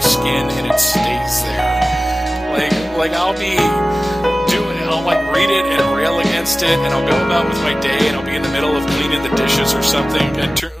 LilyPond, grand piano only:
<<
  \new Staff \with { instrumentName = "Grand piano" } { \time 4/4 \key b \major \tempo 4 = 68 b'8. dis''16 gis''8. fis''16 fis''8. r4 r16 | gis'8. b'4 dis''16 cis''8 cis''4 b'8 | ais'2. r4 | }
  \new Staff \with { instrumentName = "Grand piano" } { \clef bass \time 4/4 \key b \major <ais, dis cis'>8 r2. r8 | <fis gis cis'>4. r2 r8 | <e gis ais>2~ <e gis ais>8 <e gis ais>8 r4 | }
>>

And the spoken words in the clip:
skin and it stays there. Like, like I'll be do I'll like read it and rail against it, and I'll go about with my day, and I'll be in the middle of cleaning the dishes or something, and tur